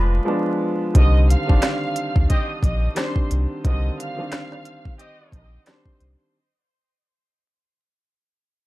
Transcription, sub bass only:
0.00 0.19 F1 loud
0.95 1.35 C2 loud
1.50 1.59 G1 medium
2.16 2.26 D2 medium
2.63 2.88 A#1 loud
3.31 3.46 C2 loud
3.65 3.90 C2 loud
5.33 5.58 A#1 medium
6.01 6.16 C2 medium

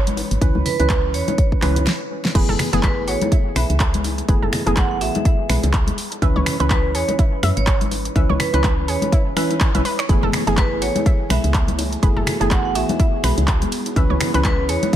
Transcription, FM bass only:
0.00 0.23 G#1 medium
0.31 0.37 G#1 medium
0.41 0.50 C#2 medium
0.55 0.62 C#2 loud
0.80 1.16 C#2 medium
1.14 1.23 E2 medium
1.62 1.87 C#2 loud
2.35 2.43 F#1 medium
2.49 2.55 F#1 loud
2.73 3.09 F#1 medium
3.08 3.16 A1 medium
3.56 3.64 B1 medium
3.70 4.22 C#2 medium
4.29 4.37 F#1 loud
4.42 4.49 F#1 medium
4.67 5.03 F#1 medium
5.01 5.10 A1 medium
5.50 5.58 B1 loud
5.63 5.92 C#2 medium
6.22 6.31 C#2 loud
6.36 6.42 C#2 loud
6.60 6.96 C#2 loud
6.95 7.03 E2 medium
7.43 7.52 F#2 loud
7.57 8.09 G#1 medium
8.16 8.24 C#2 loud
8.30 8.36 C#2 loud
8.54 8.90 C#2 medium
8.88 8.97 E2 medium
9.75 9.81 B1 medium
10.09 10.18 F#1 loud
10.23 10.29 F#1 medium
10.47 10.83 F#1 medium
10.82 10.90 A1 medium
11.30 11.39 B1 loud
11.44 11.96 C#2 medium
12.03 12.11 F#1 loud
12.17 12.23 F#1 loud
12.41 12.77 F#1 medium
12.75 12.84 A1 medium
13.24 13.32 B1 loud
13.38 13.66 C#2 medium
13.96 14.05 C#2 loud
14.10 14.17 C#2 loud
14.34 14.70 C#2 medium
14.69 14.77 E2 loud

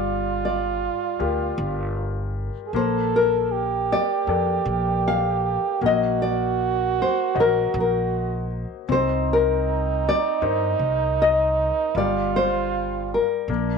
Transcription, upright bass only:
0.00 0.86 G1 medium
1.20 1.50 D2 medium
1.58 2.48 G1 medium
2.73 3.94 A#1 medium
4.27 4.57 F2 medium
4.65 5.56 A#1 medium
5.81 7.01 A#1 medium
7.36 7.65 A#1 medium
7.74 8.64 A#1 medium
8.89 10.08 C2 medium
10.42 10.72 G2 medium
10.79 11.69 C2 medium
11.95 13.15 G1 medium
13.48 13.77 A#1 medium

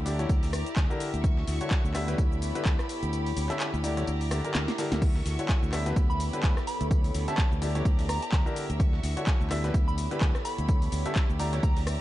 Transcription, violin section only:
0.00 1.22 G4 medium
0.06 1.23 D5 medium
0.06 3.10 E5 medium
0.06 1.23 A#5 medium
1.24 1.94 F#4 medium
1.24 1.94 C#6 medium
1.95 4.99 G4 medium
1.95 3.82 B5 medium
3.13 3.83 C#5 medium
3.84 5.01 D5 medium
3.84 6.88 E5 medium
3.84 5.01 A#5 medium
5.02 5.72 F#4 medium
5.02 5.72 C#6 medium
5.73 6.90 G4 medium
5.73 6.90 B5 medium
6.91 8.78 G4 medium
6.91 7.61 C#5 medium
6.91 7.61 B5 medium
7.62 8.79 D5 medium
7.62 10.66 E5 medium
7.62 8.79 A#5 medium
8.80 9.50 F#4 medium
8.80 9.50 C#6 medium
9.51 10.68 G4 medium
9.51 11.38 B5 medium
10.69 12.01 G4 medium
10.69 11.39 C#5 medium
11.40 12.01 D5 medium
11.40 12.01 E5 medium
11.40 12.01 A#5 medium

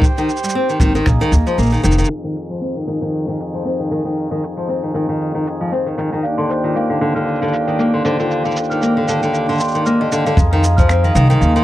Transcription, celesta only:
6.23 6.32 F5 medium
6.38 6.49 C6 medium
6.49 6.63 C5 medium
6.64 6.70 F4 medium
6.76 6.84 F5 medium
6.90 7.00 F5 loud
7.01 7.15 F5 medium
7.15 7.22 F6 medium
7.26 7.35 F5 medium
7.41 7.51 F5 medium
7.53 7.67 F5 medium
7.67 7.78 G5 medium
7.79 7.87 F5 medium
7.93 8.04 C6 medium
8.05 8.18 C5 medium
8.19 8.26 F4 medium
8.30 8.39 F5 medium
8.44 8.55 F5 medium
8.56 8.70 F5 medium
8.70 8.77 F6 medium
8.81 8.90 F5 medium
8.96 9.06 F5 medium
9.07 9.22 F5 medium
9.22 9.33 G5 medium
9.33 9.42 F5 medium
9.49 9.58 C6 medium
9.60 9.68 C6 medium
9.74 9.81 C6 medium
9.86 9.99 F6 medium
10.00 10.07 D#5 medium
10.11 10.24 F5 medium
10.25 10.36 F5 medium
10.37 10.45 F5 medium
10.51 10.61 F5 medium
10.62 10.77 F5 medium
10.77 10.84 F6 medium
10.88 10.97 F5 medium
11.03 11.13 F5 medium
11.14 11.28 F5 loud
11.29 11.40 G5 medium
11.40 11.49 F5 loud
11.55 11.63 C6 medium

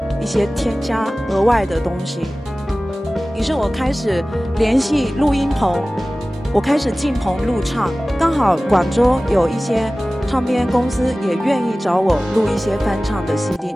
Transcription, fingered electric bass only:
0.10 0.30 C#3 medium
0.34 0.53 C#2 medium
0.58 0.96 C#2 medium
1.17 1.27 C#2 medium
1.28 1.47 C#2 medium
1.52 1.71 C#2 medium
1.75 1.95 C#2 medium
1.98 2.17 C#3 medium
2.22 2.41 C#2 medium
2.46 2.65 C#2 medium
2.69 2.89 D#2 medium
3.03 3.14 D#2 medium
3.16 3.35 D#2 medium
3.40 3.59 D#2 medium
3.63 3.82 D#2 medium
3.86 4.06 D#3 medium
4.10 4.29 D#2 medium
4.34 4.53 D#2 medium
4.57 4.76 G#1 medium
4.93 5.02 G#1 medium
5.05 5.24 G#1 medium
5.28 5.47 G#1 medium
5.52 5.71 G#1 medium
5.76 5.95 G#2 medium
5.99 6.18 G#1 medium
6.22 6.41 G#1 medium
6.45 6.65 C#2 medium
6.81 6.91 C#2 medium
6.93 7.12 C#2 medium
7.16 7.35 C#2 medium
7.39 7.59 C#2 medium
7.63 7.82 C#3 medium
7.86 8.05 C#2 medium
8.10 8.49 C#2 medium
8.70 8.79 C#2 medium
8.82 9.01 C#2 medium
9.05 9.24 C#2 medium
9.28 9.47 C#2 medium
9.52 9.71 C#3 medium
9.75 9.94 C#2 medium
9.99 10.18 C#2 medium
10.22 10.41 D#2 medium
10.58 10.67 D#2 medium
10.69 10.88 D#2 medium
10.92 11.12 D#2 medium
12.10 12.29 G#1 medium
12.45 12.54 G#1 medium
12.57 12.76 G#1 loud
12.81 13.00 G#1 medium
13.04 13.23 G#1 loud
13.28 13.47 G#2 medium
13.51 13.56 G#1 medium

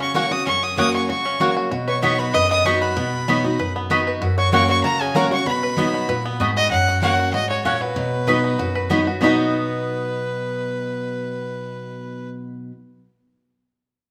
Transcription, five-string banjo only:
0.00 0.44 C#4 medium
0.00 0.15 F#4 medium
0.15 0.31 F#4 medium
0.32 0.63 F#4 medium
0.46 0.77 C#4 medium
0.63 0.94 F#4 medium
0.78 1.22 C#4 medium
0.95 1.09 F#4 medium
1.09 1.40 F#4 medium
1.25 1.69 C#4 medium
1.41 1.56 F#4 medium
1.57 1.71 F#4 medium
1.71 2.19 F#4 medium
1.88 2.31 B4 medium
2.03 2.47 B3 medium
2.19 2.81 F#4 medium
2.34 2.78 B4 medium
2.51 2.94 B3 medium
2.66 3.10 D#4 medium
2.82 3.91 F#4 medium
2.97 3.27 B3 medium
3.28 3.72 B3 medium
3.44 3.87 D#4 medium
3.60 4.04 B4 medium
3.76 4.19 B3 medium
3.91 4.21 F#4 medium
4.07 4.22 B4 medium
4.22 4.38 F#4 medium
4.38 4.69 F#4 medium
4.53 4.97 C#4 medium
4.69 4.84 F#4 medium
4.84 5.16 F#4 medium
5.01 5.44 C#4 medium
5.16 5.32 F#4 medium
5.32 5.46 F#4 medium
5.47 5.91 F#4 medium
5.63 6.06 B4 medium
5.78 6.22 B3 medium
5.94 6.37 F#4 medium
6.09 6.53 B4 medium
6.25 6.69 B3 medium
6.40 6.72 D#4 medium
6.57 6.72 F#4 medium
6.72 7.96 F#3 medium
6.88 7.03 F#4 medium
7.03 7.19 F#4 medium
7.19 7.34 F#4 medium
7.34 7.50 F#4 medium
7.51 7.81 F#4 medium
7.65 7.96 C#4 medium
7.81 8.59 F#4 medium
7.96 8.41 F#3 medium
8.28 8.72 B4 medium
8.44 8.87 D#4 medium
8.59 9.03 F#4 medium
8.75 9.19 B4 medium
8.91 9.20 B3 medium
9.07 9.22 F#4 medium
9.22 12.28 B3 medium
9.22 12.30 D#4 medium
9.26 12.33 F#4 medium

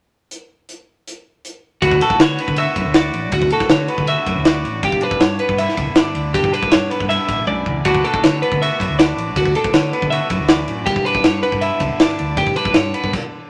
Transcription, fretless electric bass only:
1.82 1.99 D2 medium
2.19 2.36 D3 medium
2.48 2.65 D3 medium
2.76 2.84 F#2 medium
2.85 3.11 D2 medium
3.14 3.33 A1 medium
3.33 3.50 D2 medium
3.69 3.87 D3 medium
3.98 4.15 D3 medium
4.27 4.35 F#2 medium
4.36 4.62 D2 medium
4.64 4.83 A1 medium
4.83 5.00 G1 medium
5.21 5.38 G2 medium
5.49 5.66 G2 medium
5.78 5.86 C#2 medium
5.87 6.13 G1 medium
6.15 6.36 D2 medium
6.35 6.51 G1 medium
6.74 6.90 G2 medium
7.01 7.18 G2 medium
7.29 7.45 A1 medium
7.49 7.65 B1 medium
7.67 7.85 C#2 medium
7.85 8.02 D2 medium
8.25 8.41 D3 medium
8.52 8.69 D3 medium
8.80 8.88 F#2 medium
8.89 9.15 D2 medium
9.16 9.36 A1 medium
9.36 9.53 D2 medium
9.74 9.91 D3 medium
10.02 10.19 D3 medium
10.31 10.38 F#2 medium
10.38 10.65 D2 medium
10.67 10.86 A1 medium
10.86 11.04 G1 medium
11.24 11.42 G2 medium
11.52 11.70 G2 medium
11.80 11.89 C#2 medium
11.90 12.16 G1 medium
12.20 12.38 D2 medium
12.37 12.55 G1 medium
12.76 12.93 G2 medium
13.04 13.12 G2 medium

